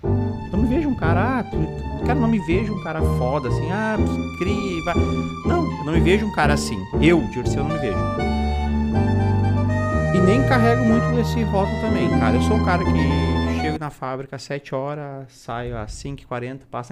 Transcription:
X:1
M:4/4
L:1/16
Q:1/4=122
K:Gm
V:1 name="Violin section"
a8 g4 a4 | b4 c'2 d'2 c'4 b4 | d'12 c'2 a2 | b4 c'2 b2 a4 g2 ^f2 |
a16 | g8 c'2 b6 | c'16 |]
V:2 name="Bandoneon"
z16 | z16 | z16 | z12 z2 d2- |
d2 ^f4 z2 g a g2 g d e2- | e8- e2 z4 =e2- | =e2 g4 z2 a b a2 a e ^f2 |]
V:3 name="Grand piano" clef=bass
[G,,,G,,D,G,A,G]2 z2 [D,,D,G,A,G]2 z2 [G,,,G,,D,G,A,G]2 z2 [D,,D,G,A,G]2 z/2 C,,/2 ^C,,/2 D,,/2 | [E,,E,G,B,G]2 z2 [B,,,B,,E,G,B,G]2 z2 [E,,E,G,B,G]2 z2 [B,,,B,,E,G,B,G]2 z2 | [=E,,=E,G,CG]2 z2 [E,,E,G,CG]2 z2 [E,,E,G,CG]2 z2 [E,,E,G,CG]2 z2 | [D,,D,G,B,G]2 z2 [D,,D,G,B,G]2 z2 [D,,D,^F,A,^F]2 z2 [A,,,A,,D,F,A,F]2 z2 |
[G,,,G,,D,G,A,G]2 [D,,D,G,A,G]6 [G,,,G,,D,G,A,G]8 | [E,,E,G,B,G]2 [B,,,B,,E,G,B,G]6 [E,,E,G,B,G]8 | [=E,,=E,G,CG]2 [E,,E,G,CG]6 [E,,E,G,CG]8 |]
V:4 name="Double bass" clef=bass
G,,,2 z2 D,,2 z2 G,,,2 z2 D,,2 ^C,,2 | E,,2 z2 B,,,2 z2 E,,2 z2 B,,,2 z2 | =E,,2 z2 E,,2 z2 E,,2 z2 E,,2 z2 | D,,2 z2 D,,2 z2 D,,2 z2 A,,,2 z2 |
G,,,2 D,,6 G,,,8 | E,,2 B,,,6 E,,8 | =E,,2 E,,6 E,,8 |]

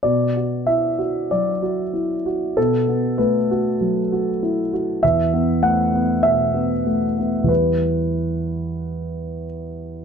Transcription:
X:1
M:4/4
L:1/8
Q:1/4=96
K:Bphr
V:1 name="Grand piano"
d2 e2 d4 | A2 B4- B z | e2 f2 e4 | B6 z2 |]
V:2 name="Grand piano"
B,, F E F F, F E F | B,, B, A, F F, F E F | E,, B, A, B, B,, B, A, B, | [E,,G,B,E]8 |]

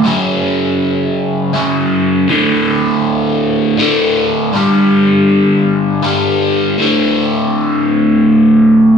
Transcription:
X:1
M:6/8
L:1/8
Q:3/8=53
K:D
V:1 name="Overdriven electric guitar" clef=bass
[F,,C,F,]4 [F,,C,F,]2 | [D,,A,,D,]4 [D,,A,,D,]2 | [G,,D,G,]4 [G,,D,G,]2 | [D,,A,,D,]6 |]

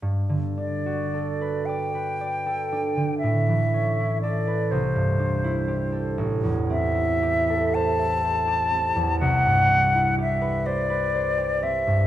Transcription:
X:1
M:6/8
L:1/16
Q:3/8=40
K:G
V:1 name="Flute"
z2 d4 g6 | e4 d2 c6 | z2 e4 a6 | f4 e2 d4 e2 |]
V:2 name="Harp"
G,, D, D F A B d B d A D D, | A,, E, ^C E A B =C,, G,, D E G A | A,,, E,, C E G A c e c G C E,, | C,, G,, C E G B c B c G C G,, |]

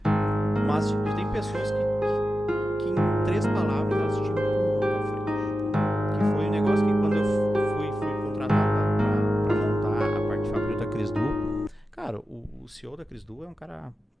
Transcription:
X:1
M:6/8
L:1/8
Q:3/8=43
K:Ab
V:1 name="Harp"
A,,, B, A c A F | A,,, B, G c G E | A,,, A, G c G E | A,,, B, F d F E |]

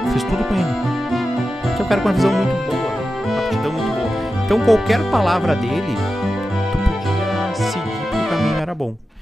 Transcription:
X:1
M:4/4
L:1/16
Q:1/4=112
K:Gmix
V:1 name="Violin section"
b2 g2 b2 g2 b2 g2 b2 g2 | c'2 g2 c'2 g2 c'2 a2 c'2 a2 | d'2 b2 d'2 b2 d'2 b2 d'2 b2 | [K:Em] b2 b2 b2 b2 c'2 c'2 c'2 c'2 |]
V:2 name="Violin section"
f2 d2 f2 d2 f2 d2 f2 d2 | e2 c2 e2 c2 e2 c2 e2 c2 | g2 d2 g2 d2 g2 d2 g2 d2 | [K:Em] g2 g2 g2 g2 f2 f2 f2 f2 |]
V:3 name="Trumpet"
G2 F2 E2 D2 F E D2 E2 F G | A B c2 A2 G2 B2 A2 G F E2 | G8- G2 z2 A B2 c | [K:Em] B3 A B d2 c B A2 c e d2 c |]
V:4 name="Viola section"
B,2 D2 B,2 D2 B,2 D2 B,2 D2 | E2 C2 E2 C2 A,2 C2 A,2 C2 | B,2 D2 B,2 D2 B,2 D2 B,2 D2 | [K:Em] E2 E2 E2 E2 E2 E2 E2 E2 |]
V:5 name="Harpsichord"
z4 [DF]4 z4 [DF]4 | z4 [CE]4 z4 [A,CE]4 | z4 [B,DG]4 z4 [B,DG]4 | [K:Em] z4 [B,EG]4 z4 [CEF]4 |]
V:6 name="Harpsichord" clef=bass
B,,2 B,,2 B,,2 B,,2 B,,2 B,,2 B,,2 B,,2 | C,2 C,2 C,2 C,2 A,,2 A,,2 A,,2 A,,2 | G,,2 G,,2 G,,2 G,,2 G,,2 G,,2 G,,2 G,,2 | [K:Em] G,,2 G,,2 G,,2 G,,2 A,,2 A,,2 A,,2 A,,2 |]
V:7 name="Cello section" clef=bass
B,,2 B,,2 B,,2 B,,2 B,,2 B,,2 B,,2 B,,2 | C,2 C,2 C,2 C,2 A,,2 A,,2 A,,2 A,,2 | G,,2 G,,2 G,,2 G,,2 G,,2 G,,2 G,,2 G,,2 | [K:Em] G,,2 G,,2 G,,2 G,,2 A,,2 A,,2 A,,2 A,,2 |]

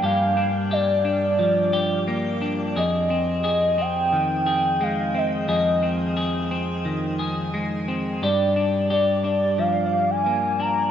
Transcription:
X:1
M:4/4
L:1/16
Q:1/4=88
K:Fdor
V:1 name="Soft synth lead"
f4 d2 d8 z2 | e6 g6 f2 e2- | e6 z8 z2 | d4 d2 d2 f3 a3 b2 |]
V:2 name="Clean electric guitar"
[G,,F,B,DG]2 D2 G2 D2 F,2 G2 B,2 D2 | [F,,A]2 C2 A2 C2 E,2 A2 A,2 C2 | [F,,A]2 C2 A2 C2 E,2 A2 A,2 C2 | [G,,G]2 D2 G2 D2 F,4 B,2 D2 |]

